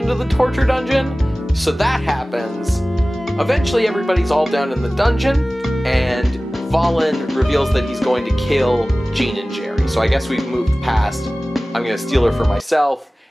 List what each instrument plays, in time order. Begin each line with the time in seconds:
Already playing: tine electric piano F3 G#3 D#4 G4 A#4, alto saxophone G#4
0.02 fingered electric bass C2, clean electric guitar G#3 D#4 G#4, open hi-hat
0.18 alto saxophone E4, muted clean electric guitar stroke, closed hi-hat
0.31 fingered electric bass B1, tine electric piano F#3 B3 D4 A4, clean electric guitar A3 D4 F#4, kick, closed hi-hat
0.61 kick, closed hi-hat
0.77 muted clean electric guitar stroke, muted fingered electric bass stroke, closed hi-hat
0.91 fingered electric bass D2, clean electric guitar A3 D4 F#4, cross-stick, closed hi-hat
1.06 closed hi-hat
1.19 fingered electric bass A1, tine electric piano F#3 B3 D4 A4, muted clean electric guitar stroke, kick, closed hi-hat
1.35 clean electric guitar A3 D4 F#4, closed hi-hat
1.49 fingered electric bass E2, muted clean electric guitar stroke, kick, closed hi-hat
1.65 clean electric guitar G#3 D4 F#4
1.79 fingered electric bass C#2, tine electric piano F#3 D4 E4 G#4, muted clean electric guitar stroke, closed hi-hat
1.95 muted clean electric guitar stroke, closed hi-hat
2.09 muted clean electric guitar stroke, cross-stick, closed hi-hat
2.25 muted clean electric guitar stroke
2.35 tine electric piano F#3, alto saxophone E4
2.39 clean electric guitar G#3 D4 G#4, tine electric piano D4 E4 G#4, alto saxophone F4, cross-stick, open hi-hat
2.54 clean electric guitar G#3 D4 F#4, closed hi-hat
2.68 fingered electric bass F#2, tine electric piano F#3 A#3 F4 F#4, kick, closed hi-hat
2.76 tine electric piano G#4
2.97 clean electric guitar A#3 F4 G#4, kick, closed hi-hat
3.14 muted fingered electric bass stroke, closed hi-hat
3.27 fingered electric bass G#2, cross-stick, closed hi-hat
3.43 muted clean electric guitar stroke
3.56 fingered electric bass F2, tine electric piano F#3 A#3 F4 G#4, clean electric guitar A#3 F4 G#4, kick, closed hi-hat
3.72 muted clean electric guitar stroke, cross-stick, closed hi-hat
3.86 clean electric guitar A#3 F4 G#4, alto saxophone F#4, closed hi-hat
4.03 muted clean electric guitar stroke, closed hi-hat
4.16 tine electric piano F#3 A#3 F4 G#4, clean electric guitar A#3 F4 G#4, kick, closed hi-hat
4.32 muted clean electric guitar stroke, closed hi-hat
4.46 clean electric guitar A#3 F4 G#4, alto saxophone G#4, cross-stick, closed hi-hat
4.62 muted clean electric guitar stroke
4.71 alto saxophone A#4
4.76 fingered electric bass C#2, clean electric guitar A#3 F4 A#4, open hi-hat
4.80 alto saxophone G#4
4.91 alto saxophone F#4, muted clean electric guitar stroke, closed hi-hat
4.99 alto saxophone G#4
5.04 fingered electric bass C2, tine electric piano G3 C4 E4 A#4, clean electric guitar A#3 E4 G4, alto saxophone A#4, kick, closed hi-hat
5.34 kick, closed hi-hat
5.50 muted fingered electric bass stroke, closed hi-hat
5.63 fingered electric bass C2, clean electric guitar A#3 E4 G4, cross-stick, closed hi-hat
5.93 fingered electric bass G1, tine electric piano G3 C4 E4 A#4, muted clean electric guitar stroke, kick, closed hi-hat
6.10 clean electric guitar A#3 E4 G4, closed hi-hat
6.23 muted clean electric guitar stroke, kick, snare
6.39 clean electric guitar A#3 E4 G4
6.52 tine electric piano G3 C4 E4 A#4, muted clean electric guitar stroke, muted fingered electric bass stroke, snare
6.68 fingered electric bass C2, muted clean electric guitar stroke
6.82 muted clean electric guitar stroke, snare
6.98 muted clean electric guitar stroke, snare
7.12 tine electric piano G3 C4 E4 A#4, clean electric guitar A#3 E4 A#4, snare
7.28 clean electric guitar A#3 E4 G4, snare
7.41 fingered electric bass F1, tine electric piano G3 A#3 D#4 G#4, string section C5 C6, kick, crash
7.45 alto saxophone D#5
7.71 clean electric guitar A#3 D#4 G#4, kick, closed hi-hat
7.87 tine electric piano A#3 D#4 G4 G#4, closed hi-hat
8.01 alto saxophone C5, muted clean electric guitar stroke, snare
8.16 muted clean electric guitar stroke, muted fingered electric bass stroke, closed hi-hat
8.29 fingered electric bass G1, clean electric guitar A#3 D#4 G#4, kick, closed hi-hat
8.46 tine electric piano G3 A#3 D#4 G#4, snare, closed hi-hat
8.59 clean electric guitar A#3 D#4 G#4, alto saxophone A#4, closed hi-hat
8.76 muted clean electric guitar stroke, closed hi-hat
8.89 fingered electric bass G#1, clean electric guitar A#3 D#4 G#4, tine electric piano A#3 D#4 G4 G#4, kick, closed hi-hat
9.06 muted clean electric guitar stroke, closed hi-hat
9.18 clean electric guitar A#3 D#4 G#4, snare
9.22 alto saxophone G#4
9.34 muted clean electric guitar stroke, closed hi-hat
9.48 clean electric guitar A#3 D#4 A#4, snare, open hi-hat
9.64 muted clean electric guitar stroke, closed hi-hat
9.77 fingered electric bass D#2, tine electric piano F3 C4 C#4 G4, clean electric guitar C4 F#4 B4, alto saxophone A#4, string section C#5 C#6, kick, closed hi-hat
9.89 clean electric guitar C#4 G4 C5
9.95 closed hi-hat
10.08 kick, closed hi-hat
10.23 tine electric piano F3 A#3 C#4 F4, muted clean electric guitar stroke, closed hi-hat
10.37 clean electric guitar C#4 G4 C5, snare
10.54 muted fingered electric bass stroke, closed hi-hat
10.66 fingered electric bass C#2, muted clean electric guitar stroke, kick, closed hi-hat
10.82 clean electric guitar C#4 G4 C5, snare, closed hi-hat
10.97 kick, closed hi-hat
11.12 clean electric guitar C#4 G4 C5
11.25 fingered electric bass C2, tine electric piano F3 A#3 C#4 G4, muted clean electric guitar stroke, closed hi-hat
11.42 muted clean electric guitar stroke, closed hi-hat
11.56 snare
11.71 muted clean electric guitar stroke, closed hi-hat
11.84 clean electric guitar C#4 G4 C#5, open hi-hat
12.00 clean electric guitar C#4 G4 C5, closed hi-hat
12.10 tine electric piano D3, alto saxophone D5
12.14 fingered electric bass G#1, tine electric piano A#3 C4 G4, string section C5 C6, alto saxophone D#5, kick, closed hi-hat
12.32 closed hi-hat
12.43 clean electric guitar D4 G4 C5, kick, closed hi-hat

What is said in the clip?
into the torture dungeon. So that happens. Eventually, everybody's all down in the dungeon, and Vollin reveals that he's going to kill Jean and Jerry. So I guess we've moved past I'm going to steal her for myself